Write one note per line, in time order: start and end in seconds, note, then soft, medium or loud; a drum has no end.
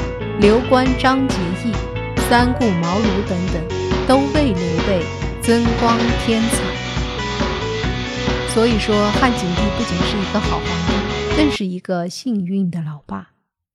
0.00 0.18 E4 soft
0.00 0.17 B4 loud
0.00 0.18 C#5 medium
0.20 0.38 A1 medium
0.20 0.62 A3 medium
0.20 0.62 C#4 medium
0.20 0.65 G#4 medium
0.42 0.60 D2 medium
0.42 kick loud
0.42 snare loud
0.42 closed hi-hat medium
0.64 0.82 G#1 medium
0.64 0.86 C#4 soft
0.64 0.86 A4 medium
0.64 0.85 A4 medium
0.85 1.04 A1 loud
0.85 1.08 A3 medium
0.85 1.08 E4 loud
0.85 2.17 B4 loud
0.85 kick loud
0.85 closed hi-hat medium
1.08 1.30 B3 soft
1.08 1.30 G#4 medium
1.18 1.27 A1 medium
1.29 1.47 A1 medium
1.29 1.52 C#4 medium
1.29 1.52 A4 medium
1.29 kick medium
1.29 snare medium
1.29 closed hi-hat medium
1.51 1.78 A1 medium
1.51 1.93 E4 medium
1.51 1.93 C#5 medium
1.73 kick medium
1.73 closed hi-hat medium
1.95 2.13 A1 loud
1.95 2.18 C#4 soft
1.95 2.17 A4 medium
2.16 2.35 B1 medium
2.16 2.58 A#3 medium
2.16 2.58 F#4 medium
2.16 2.53 A#4 medium
2.16 kick loud
2.16 snare medium
2.16 closed hi-hat medium
2.39 2.74 F#1 medium
2.39 kick loud
2.54 2.62 D5 medium
2.61 2.83 A#3 medium
2.61 2.83 E4 medium
2.61 2.98 C#5 loud
2.61 closed hi-hat medium
2.83 3.05 B3 soft
2.83 3.04 G#4 medium
2.83 open hi-hat medium
2.93 3.02 F#1 medium
2.97 3.07 B4 medium
3.04 3.26 C#4 medium
3.04 3.26 A#4 medium
3.04 3.37 A#4 loud
3.04 kick medium
3.04 snare medium
3.04 closed hi-hat medium
3.26 3.52 F#1 medium
3.26 3.67 E4 soft
3.26 3.67 C#5 medium
3.26 open hi-hat medium
3.37 3.71 A#4 loud
3.47 kick medium
3.47 closed hi-hat medium
3.69 3.87 F#1 medium
3.69 4.11 C#4 medium
3.69 4.14 F#4 medium
3.69 4.11 A#4 medium
3.69 open hi-hat medium
3.91 4.09 F#1 medium
3.91 kick loud
3.91 snare loud
3.91 closed hi-hat medium
4.12 4.30 E1 medium
4.12 4.35 C#4 soft
4.12 4.35 G#4 medium
4.12 4.35 A#4 medium
4.12 open hi-hat medium
4.34 4.52 F#1 loud
4.34 4.57 A#3 medium
4.34 4.57 E4 medium
4.34 5.62 A#4 medium
4.34 kick loud
4.34 closed hi-hat medium
4.56 4.79 B3 soft
4.56 4.78 G#4 medium
4.56 open hi-hat medium
4.67 4.76 F#1 medium
4.78 4.96 F#1 medium
4.78 5.01 C#4 medium
4.78 5.00 A#4 medium
4.78 kick medium
4.78 snare medium
4.78 closed hi-hat medium
5.00 5.27 F#1 medium
5.00 5.42 E4 soft
5.00 5.42 C#5 medium
5.00 open hi-hat medium
5.22 kick medium
5.22 closed hi-hat medium
5.43 5.61 F#1 medium
5.43 5.66 C#4 soft
5.43 5.66 A#4 medium
5.43 open hi-hat medium
5.65 5.83 A#1 medium
5.65 6.07 A#3 medium
5.65 6.06 F#4 medium
5.65 6.10 A#4 medium
5.65 kick loud
5.65 snare soft
5.77 snare soft
5.87 6.05 A#1 medium
5.87 snare medium
5.98 snare medium
6.07 6.27 B1 medium
6.07 6.41 B2 medium
6.07 6.41 F#3 medium
6.07 6.31 B3 medium
6.07 6.41 D4 medium
6.07 6.41 F#4 medium
6.07 6.31 F#4 medium
6.07 6.40 B4 medium
6.07 6.53 C#5 medium
6.07 kick loud
6.07 closed hi-hat medium
6.31 6.53 C#4 soft
6.31 6.52 A4 medium
6.31 open hi-hat medium
6.41 6.51 B1 medium
6.41 6.73 D4 soft
6.41 6.74 F#4 soft
6.41 6.74 B4 soft
6.52 6.70 B1 medium
6.52 6.75 D4 medium
6.52 6.84 B4 loud
6.52 6.74 B4 medium
6.52 kick medium
6.52 snare medium
6.52 closed hi-hat medium
6.74 7.01 B1 medium
6.74 7.17 F#3 medium
6.74 7.17 D4 medium
6.74 7.19 F#4 medium
6.74 7.16 F#4 medium
6.74 7.19 B4 medium
6.74 7.16 D5 medium
6.74 open hi-hat medium
6.85 7.19 B4 medium
6.96 kick medium
6.96 closed hi-hat medium
7.17 7.36 B1 loud
7.17 7.39 F#3 medium
7.17 7.39 D4 medium
7.17 7.60 D4 medium
7.17 7.40 F#4 medium
7.17 7.61 G#4 medium
7.17 7.59 B4 medium
7.17 7.40 B4 medium
7.17 open hi-hat medium
7.39 7.57 D2 medium
7.39 7.72 D4 medium
7.39 7.72 F#4 medium
7.39 7.71 B4 medium
7.39 kick loud
7.39 snare medium
7.39 closed hi-hat medium
7.61 7.79 A1 medium
7.61 7.83 D4 soft
7.61 7.82 A4 medium
7.61 7.83 B4 medium
7.61 open hi-hat medium
7.72 7.82 D4 soft
7.72 7.83 F#4 soft
7.72 7.83 B4 soft
7.83 8.01 B1 medium
7.83 8.16 B2 medium
7.83 8.16 F#3 medium
7.83 8.04 B3 medium
7.83 8.16 D4 medium
7.83 8.05 F#4 medium
7.83 8.15 F#4 medium
7.83 9.10 B4 loud
7.83 8.14 B4 medium
7.83 kick medium
7.83 closed hi-hat medium
8.04 8.27 C#4 medium
8.04 8.27 A4 medium
8.04 open hi-hat medium
8.16 8.25 B1 medium
8.16 8.47 D4 soft
8.16 8.47 F#4 soft
8.16 8.47 B4 soft
8.27 8.45 B1 medium
8.27 8.49 D4 medium
8.27 8.48 B4 medium
8.27 kick medium
8.27 snare medium
8.27 closed hi-hat medium
8.47 8.75 B1 medium
8.47 8.91 F#3 medium
8.47 8.91 D4 medium
8.47 8.92 F#4 medium
8.47 8.90 F#4 medium
8.47 8.93 B4 medium
8.47 8.90 D5 medium
8.47 open hi-hat medium
8.71 kick medium
8.71 closed hi-hat medium
8.91 9.10 B1 medium
8.91 9.12 F#3 medium
8.91 9.13 D4 medium
8.91 9.13 D4 soft
8.91 9.14 F#4 medium
8.91 9.14 B4 medium
8.91 open hi-hat medium
9.13 9.31 E2 medium
9.13 9.46 F#3 medium
9.13 9.55 B3 medium
9.13 9.46 D4 medium
9.13 9.55 F#4 medium
9.13 9.45 F#4 medium
9.13 9.54 B4 medium
9.13 9.44 B4 medium
9.13 kick loud
9.13 snare loud
9.13 closed hi-hat medium
9.35 9.53 D2 medium
9.35 open hi-hat medium
9.45 9.56 D4 soft
9.45 9.56 F#4 soft
9.45 9.57 B4 soft
9.56 9.75 E2 medium
9.56 9.89 E3 medium
9.56 9.89 G#3 medium
9.56 9.80 G#3 medium
9.56 9.89 B3 medium
9.56 9.89 E4 medium
9.56 9.79 E4 medium
9.56 9.88 F#4 medium
9.56 10.03 C#5 loud
9.56 kick loud
9.56 closed hi-hat medium
9.79 10.01 A3 soft
9.79 10.01 F#4 medium
9.79 open hi-hat medium
9.89 9.99 E2 medium
9.89 10.20 B3 soft
9.89 10.21 E4 soft
9.89 10.21 F#4 soft
10.00 10.19 E2 medium
10.00 10.23 B3 medium
10.00 10.21 G#4 medium
10.00 10.47 B4 loud
10.00 kick medium
10.00 snare medium
10.00 closed hi-hat medium
10.21 10.49 E2 medium
10.21 10.64 G#3 medium
10.21 10.65 B3 medium
10.21 10.63 D4 medium
10.21 10.66 E4 medium
10.21 10.66 F#4 medium
10.21 10.63 B4 medium
10.21 open hi-hat medium
10.44 11.56 G#4 loud
10.44 kick medium
10.44 closed hi-hat medium
10.65 10.83 E2 medium
10.65 10.86 G#3 medium
10.65 10.87 B3 medium
10.65 11.07 B3 medium
10.65 10.87 E4 medium
10.65 10.88 F#4 medium
10.65 11.06 G#4 medium
10.65 open hi-hat medium
10.87 11.05 G#2 medium
10.87 11.20 G#3 medium
10.87 11.20 B3 medium
10.87 11.19 E4 medium
10.87 11.19 F#4 medium
10.87 kick loud
10.87 snare loud
10.87 closed hi-hat medium
11.09 11.27 D2 medium
11.09 11.31 B3 medium
11.09 11.30 G#4 medium
11.09 open hi-hat medium
11.20 11.30 B3 soft
11.20 11.30 E4 soft
11.20 11.31 F#4 soft
11.30 11.49 E2 loud
11.30 11.56 E3 medium
11.30 11.52 G#3 medium
11.30 11.56 G#3 medium
11.30 11.56 B3 medium
11.30 11.52 E4 medium
11.30 11.56 E4 medium
11.30 11.56 F#4 medium
11.30 kick medium
11.30 closed hi-hat medium
11.52 11.56 A3 medium
11.52 11.56 F#4 medium
11.52 open hi-hat medium